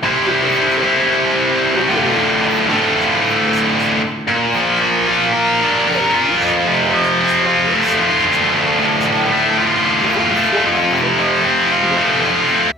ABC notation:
X:1
M:4/4
L:1/8
Q:1/4=113
K:Dm
V:1 name="Distorted electric guitar"
[C,G,CEGc]3 [C,G,CEGc]4 [D,,A,,D,A,F]- | [D,,A,,D,A,F]2 [D,,A,,D,A,F]4- [D,,A,,D,A,F] z | B,, F, B, F B D B F | F,, C, F, C F A, F D,, |
D,, A,, A,, A, F D, F A, | F,, C, F, C F A, F C |]